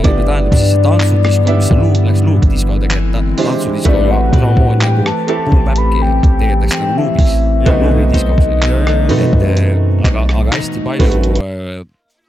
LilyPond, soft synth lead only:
\new Staff \with { instrumentName = "Soft synth lead" } { \time 4/4 \key a \dorian \tempo 4 = 63 d''2. r4 | d''16 fis''8. g''16 a''8. b''16 g''8. g''16 e''8. | dis''2. r4 | }